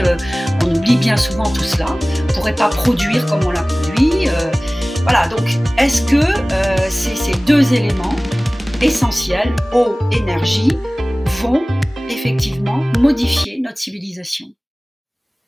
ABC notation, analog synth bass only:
X:1
M:4/4
L:1/16
Q:1/4=107
K:Bb
V:1 name="Analog synth bass" clef=bass
C,,3 G,,3 C,3 C,,3 C,,2 E,,2- | E,,3 B,,,3 E,3 E,,3 C,,4 | B,,,3 F,,3 B,,3 B,,, D,,2 C,,2 B,,,2 | B,,,3 B,,,2 B,,4 B,,,2 B,, z A,,,3 |
G,,,3 D,,2 z2 G,,6- G,, C,,2- | C,,3 G,,2 z2 C,6- C, E,,2 |]